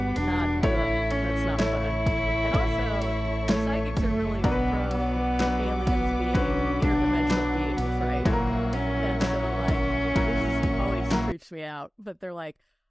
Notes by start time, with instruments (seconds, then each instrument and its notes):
Already playing: fingered electric bass G1, grand piano G3 F#4 A4 B4, steel-string acoustic guitar G3 B3 D4 F#4, cello B3, string section B4 F#5 D6
0.16 fingered electric bass E1, steel-string acoustic guitar D4, cello D4, ride
0.39 steel-string acoustic guitar F#4
0.62 fingered electric bass A1, steel-string acoustic guitar A2, grand piano A2 A3 E4 C#5, cello E4, string section A4 C#5 E5 C#6, kick, ride
0.87 steel-string acoustic guitar E4
1.10 cello C#4, steel-string acoustic guitar A4, ride
1.35 steel-string acoustic guitar E4
1.58 grand piano A3 E4 C#5, steel-string acoustic guitar A3, cello E4, snare, ride
1.83 steel-string acoustic guitar A4
2.06 steel-string acoustic guitar E4, kick, ride
2.30 steel-string acoustic guitar A4
2.53 fingered electric bass A1, steel-string acoustic guitar A2, grand piano A3 E4 E5, kick, ride
2.78 steel-string acoustic guitar E4
3.02 steel-string acoustic guitar A4, ride
3.25 steel-string acoustic guitar E4
3.48 cello A3, steel-string acoustic guitar A3, grand piano A3 E4 C#5, snare, ride
3.73 steel-string acoustic guitar A4
3.96 fingered electric bass F#1, cello A3, steel-string acoustic guitar E4, kick, ride
4.20 steel-string acoustic guitar A4
4.43 fingered electric bass B1, steel-string acoustic guitar B2, grand piano B2 F#3 D4 A#4, cello B3, string section B4 F#5 D6, kick, ride
4.52 grand piano B4
4.68 steel-string acoustic guitar D4
4.91 cello B3, steel-string acoustic guitar F#4, ride
5.16 steel-string acoustic guitar D4
5.39 grand piano F#3 D4 B4, steel-string acoustic guitar F#3, snare, ride
5.63 steel-string acoustic guitar F#4
5.86 cello B3, steel-string acoustic guitar D4, kick, ride
6.11 steel-string acoustic guitar F#4
6.34 steel-string acoustic guitar B2, grand piano D3 F#3 B4, cello C#4, kick, ride
6.58 steel-string acoustic guitar D4
6.82 fingered electric bass B1, cello D4, steel-string acoustic guitar F#4, kick, ride
7.06 steel-string acoustic guitar D4
7.29 grand piano F#3 D4 B4, steel-string acoustic guitar F#3, snare, ride
7.53 steel-string acoustic guitar F#4
7.77 fingered electric bass B1, cello B3, steel-string acoustic guitar D4, ride
8.01 steel-string acoustic guitar F#4
8.24 fingered electric bass A#1, grand piano A#2 F#3 E4 A4, cello A#3, string section A#4 E5 C#6, kick, ride
8.33 grand piano A#4
8.49 steel-string acoustic guitar E4
8.73 cello C#4, steel-string acoustic guitar F#4, ride
8.96 steel-string acoustic guitar E4
9.20 grand piano F#3 E4 C#5, steel-string acoustic guitar C#4, cello C#4, snare, ride
9.44 steel-string acoustic guitar F#4
9.68 steel-string acoustic guitar E4, kick, ride
9.92 steel-string acoustic guitar F#4
10.15 fingered electric bass A#1, grand piano F#3 E4 A#4, steel-string acoustic guitar A#3, kick, ride
10.40 steel-string acoustic guitar E4
10.63 steel-string acoustic guitar F#4, kick, ride
10.87 steel-string acoustic guitar E4
11.10 grand piano F#3 E4 A#4, cello A#3, steel-string acoustic guitar C#4, snare, ride